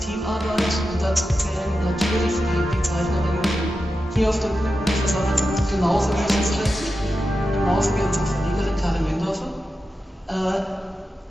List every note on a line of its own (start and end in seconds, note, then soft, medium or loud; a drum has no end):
0.00 0.13 D2 medium
0.00 1.26 F3 medium
0.00 1.26 A3 medium
0.00 1.26 F4 medium
0.23 0.49 D2 medium
0.41 snare soft
0.58 0.85 D2 medium
0.58 snare loud
0.94 1.20 D2 medium
1.30 1.56 D2 medium
1.30 4.13 D3 medium
1.30 4.13 F3 medium
1.30 4.13 A#3 medium
1.30 4.13 F4 medium
1.30 kick loud
1.66 1.92 D2 medium
2.01 2.27 D2 medium
2.01 snare loud
2.37 2.63 D2 medium
2.73 2.99 D2 medium
2.73 kick loud
3.08 3.34 D2 medium
3.44 3.70 D2 medium
3.44 snare loud
3.80 4.06 D2 loud
4.16 4.42 C2 loud
4.16 6.63 C3 medium
4.16 6.63 D#3 medium
4.16 6.63 D4 medium
4.16 6.63 G4 medium
4.16 kick loud
4.51 4.77 C2 medium
4.87 5.13 C2 medium
4.87 snare loud
5.23 5.49 C2 medium
5.59 5.85 C2 medium
5.59 kick loud
5.94 6.20 C2 medium
6.12 snare soft
6.30 6.56 C2 medium
6.30 snare loud
6.65 9.12 G1 medium
6.65 10.23 A#2 medium
6.65 10.23 A3 medium
6.65 10.23 D4 medium
6.65 10.23 G4 medium
6.65 kick loud
6.65 crash medium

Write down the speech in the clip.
Teamarbeit und dazu zählen natürlich die, die Zeichnerinnen, die hier auf der Bühne mit mir versammelt sind, genauso wie unsere, genauso wie unsere Verlegerin Karin Windorfer. Äh,